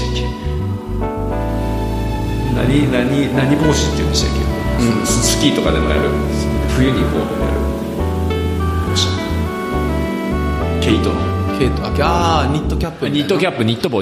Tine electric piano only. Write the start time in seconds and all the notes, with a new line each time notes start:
Already playing: A3 B3 D4 F#4
1.01 A3 B3 D4 A4
1.31 G3 B3 D4 E4
3.34 G3 B3 D4 E4
3.63 C#3 F#3 A3 E4
5.08 C#3 F#3 A3 F#4
5.95 C#3 F#3 A3 E4
7.40 C#3 F#3 A3 E4
7.98 G3 B3 D4 F#4
9.73 G3 B3 D4 F#4
10.60 G3 B3 D4 G4
12.05 G3 B3 D4 F#4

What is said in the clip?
け？何何何帽子って言うんでしたっけ、ススキーとかでもやる。冬にこうやる。帽子。毛糸の。ケイトああーニットキャップニットキャップニット帽。